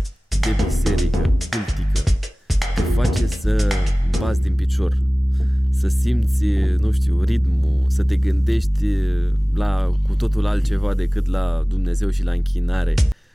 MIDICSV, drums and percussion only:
0, 0, Header, 1, 2, 480
1, 0, Start_track
1, 0, Tempo, 545455
1, 1826, Time_signature, 4, 2, 24, 8
1, 11546, End_track
2, 0, Start_track
2, 0, Title_t, "Drums"
2, 43, Note_on_c, 9, 69, 27
2, 131, Note_off_c, 9, 69, 0
2, 279, Note_on_c, 9, 42, 44
2, 281, Note_on_c, 9, 69, 61
2, 367, Note_off_c, 9, 42, 0
2, 369, Note_off_c, 9, 69, 0
2, 382, Note_on_c, 9, 26, 93
2, 382, Note_on_c, 9, 42, 57
2, 383, Note_on_c, 9, 69, 50
2, 470, Note_off_c, 9, 26, 0
2, 470, Note_off_c, 9, 42, 0
2, 471, Note_off_c, 9, 69, 0
2, 522, Note_on_c, 9, 42, 31
2, 522, Note_on_c, 9, 45, 77
2, 523, Note_on_c, 9, 69, 29
2, 610, Note_off_c, 9, 42, 0
2, 610, Note_off_c, 9, 45, 0
2, 611, Note_off_c, 9, 69, 0
2, 758, Note_on_c, 9, 42, 44
2, 758, Note_on_c, 9, 45, 77
2, 759, Note_on_c, 9, 69, 62
2, 846, Note_off_c, 9, 42, 0
2, 846, Note_off_c, 9, 45, 0
2, 847, Note_off_c, 9, 69, 0
2, 864, Note_on_c, 9, 42, 52
2, 865, Note_on_c, 9, 69, 53
2, 952, Note_off_c, 9, 42, 0
2, 953, Note_off_c, 9, 69, 0
2, 1001, Note_on_c, 9, 45, 79
2, 1002, Note_on_c, 9, 69, 30
2, 1089, Note_off_c, 9, 45, 0
2, 1090, Note_off_c, 9, 69, 0
2, 1102, Note_on_c, 9, 36, 100
2, 1190, Note_off_c, 9, 36, 0
2, 1241, Note_on_c, 9, 42, 44
2, 1242, Note_on_c, 9, 69, 59
2, 1329, Note_off_c, 9, 42, 0
2, 1330, Note_off_c, 9, 69, 0
2, 1344, Note_on_c, 9, 26, 95
2, 1344, Note_on_c, 9, 42, 57
2, 1345, Note_on_c, 9, 69, 52
2, 1432, Note_off_c, 9, 26, 0
2, 1432, Note_off_c, 9, 42, 0
2, 1433, Note_off_c, 9, 69, 0
2, 1479, Note_on_c, 9, 36, 51
2, 1482, Note_on_c, 9, 42, 29
2, 1484, Note_on_c, 9, 69, 29
2, 1567, Note_off_c, 9, 36, 0
2, 1570, Note_off_c, 9, 42, 0
2, 1572, Note_off_c, 9, 69, 0
2, 1723, Note_on_c, 9, 42, 43
2, 1725, Note_on_c, 9, 69, 57
2, 1811, Note_off_c, 9, 42, 0
2, 1813, Note_off_c, 9, 69, 0
2, 1821, Note_on_c, 9, 36, 105
2, 1824, Note_on_c, 9, 42, 58
2, 1825, Note_on_c, 9, 69, 52
2, 1909, Note_off_c, 9, 36, 0
2, 1912, Note_off_c, 9, 42, 0
2, 1913, Note_off_c, 9, 69, 0
2, 1962, Note_on_c, 9, 42, 32
2, 1964, Note_on_c, 9, 69, 29
2, 2050, Note_off_c, 9, 42, 0
2, 2052, Note_off_c, 9, 69, 0
2, 2199, Note_on_c, 9, 36, 55
2, 2203, Note_on_c, 9, 42, 43
2, 2205, Note_on_c, 9, 69, 64
2, 2287, Note_off_c, 9, 36, 0
2, 2291, Note_off_c, 9, 42, 0
2, 2293, Note_off_c, 9, 69, 0
2, 2303, Note_on_c, 9, 26, 104
2, 2303, Note_on_c, 9, 42, 56
2, 2304, Note_on_c, 9, 69, 52
2, 2391, Note_off_c, 9, 26, 0
2, 2391, Note_off_c, 9, 42, 0
2, 2392, Note_off_c, 9, 69, 0
2, 2443, Note_on_c, 9, 26, 29
2, 2443, Note_on_c, 9, 42, 30
2, 2443, Note_on_c, 9, 45, 78
2, 2444, Note_on_c, 9, 69, 34
2, 2531, Note_off_c, 9, 26, 0
2, 2531, Note_off_c, 9, 42, 0
2, 2531, Note_off_c, 9, 45, 0
2, 2532, Note_off_c, 9, 69, 0
2, 2678, Note_on_c, 9, 36, 93
2, 2683, Note_on_c, 9, 42, 44
2, 2683, Note_on_c, 9, 45, 78
2, 2684, Note_on_c, 9, 69, 63
2, 2766, Note_off_c, 9, 36, 0
2, 2771, Note_off_c, 9, 42, 0
2, 2771, Note_off_c, 9, 45, 0
2, 2772, Note_off_c, 9, 69, 0
2, 2780, Note_on_c, 9, 36, 97
2, 2784, Note_on_c, 9, 42, 56
2, 2785, Note_on_c, 9, 69, 52
2, 2868, Note_off_c, 9, 36, 0
2, 2872, Note_off_c, 9, 42, 0
2, 2873, Note_off_c, 9, 69, 0
2, 2920, Note_on_c, 9, 42, 31
2, 2922, Note_on_c, 9, 69, 30
2, 3008, Note_off_c, 9, 42, 0
2, 3010, Note_off_c, 9, 69, 0
2, 3162, Note_on_c, 9, 42, 43
2, 3163, Note_on_c, 9, 69, 61
2, 3250, Note_off_c, 9, 42, 0
2, 3251, Note_off_c, 9, 69, 0
2, 3265, Note_on_c, 9, 26, 103
2, 3265, Note_on_c, 9, 42, 58
2, 3267, Note_on_c, 9, 69, 51
2, 3353, Note_off_c, 9, 26, 0
2, 3353, Note_off_c, 9, 42, 0
2, 3355, Note_off_c, 9, 69, 0
2, 3401, Note_on_c, 9, 42, 31
2, 3402, Note_on_c, 9, 69, 30
2, 3489, Note_off_c, 9, 42, 0
2, 3490, Note_off_c, 9, 69, 0
2, 3641, Note_on_c, 9, 42, 42
2, 3641, Note_on_c, 9, 45, 58
2, 3643, Note_on_c, 9, 69, 56
2, 3729, Note_off_c, 9, 42, 0
2, 3729, Note_off_c, 9, 45, 0
2, 3731, Note_off_c, 9, 69, 0
2, 11420, Note_on_c, 9, 42, 57
2, 11422, Note_on_c, 9, 69, 57
2, 11423, Note_on_c, 9, 36, 114
2, 11508, Note_off_c, 9, 42, 0
2, 11510, Note_off_c, 9, 69, 0
2, 11511, Note_off_c, 9, 36, 0
2, 11546, End_track
0, 0, End_of_file